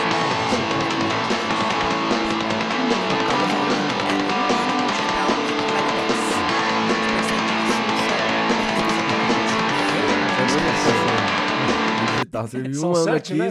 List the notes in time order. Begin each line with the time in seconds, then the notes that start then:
Already playing: A2 E3 A3
0.11 A1 A2 E3 A3, kick, crash
0.21 kick
0.31 A1, kick, ride
0.51 E1, snare, ride
0.71 A1, kick, ride
0.81 kick
0.90 A1, kick, ride
1.01 kick
1.10 A1 A2 E3 A3, kick, ride
1.29 G1 A2 E3 A3, snare, ride
1.49 A1 A2 E3 A3, kick, ride
1.61 kick
1.70 A1 A2 E3 A3, kick, ride
1.81 kick
1.90 A1, kick, ride
2.11 E1, snare, ride
2.30 A1, kick, ride
2.41 kick
2.50 A1, kick, ride
2.61 kick
2.70 A1 A2 E3 A3, kick, ride
2.89 G1 A2 E3 A3, snare, ride
3.10 A1 A2 E3 A3, kick, ride
3.20 kick
3.29 G1 G2 D3 G3, kick, ride
3.40 kick
3.50 G1, kick, ride
3.69 D2, snare, ride
3.90 G1, kick, ride
4.00 kick
4.09 G2, kick, ride
4.20 kick
4.29 G1 G2 D3 G3, kick, ride
4.49 E2 G2 D3 G3, snare, ride
4.69 C#1 G2 D3 G3, kick, ride
4.79 kick
4.88 D1 D2 A2 D3, kick, ride
4.99 kick
5.09 D1, kick, ride
5.28 A1, snare, ride
5.48 D1, kick, ride
5.59 kick
5.68 D2, kick, ride
5.79 kick
5.88 D1 A2 D3, kick, ride
5.93 D2
6.09 B1 D2 A2 D3, snare, ride
6.29 G1 D2 A2 D3, snare
6.48 A1 A2 E3 A3, kick, crash, splash
6.59 kick
6.69 A1, kick, ride
6.89 E1, snare, ride
7.08 A1, kick, ride
7.19 kick
7.28 A1, kick, ride
7.39 kick
7.48 A1 A3, kick, ride
7.52 A2 E3
7.69 G1 A2 E3, snare, ride
7.73 A3
7.89 A1 A2 E3 A3, kick, ride
7.99 kick
8.08 A1 A2 E3 A3, kick, ride
8.19 kick
8.29 A1, kick, ride
8.49 E1, snare, ride
8.69 A1, kick, ride
8.79 kick
8.89 A1, kick, ride
8.99 kick
9.08 A1 A2 E3 A3, kick, ride
9.28 G1 A2 E3 A3, snare, ride
9.48 A1 A2 E3 A3, kick, ride
9.59 kick
9.67 G1 G2 D3 G3, kick, ride
9.79 kick
9.89 G1, kick, ride
10.08 D2, snare, ride
10.28 G1, kick, ride
10.39 kick
10.48 G2, kick, ride
10.58 kick
10.68 G1 G2 D3 G3, kick, ride
10.87 E2 G2 D3 G3, snare, ride
11.08 G1 G2 D3 G3, kick, ride
11.18 kick
11.27 D1 D2 A2 D3, kick, ride
11.38 kick
11.48 D1, kick, ride
11.68 A1, snare, ride
11.88 D1, kick, ride
11.98 kick
12.07 D2, kick, ride
12.18 kick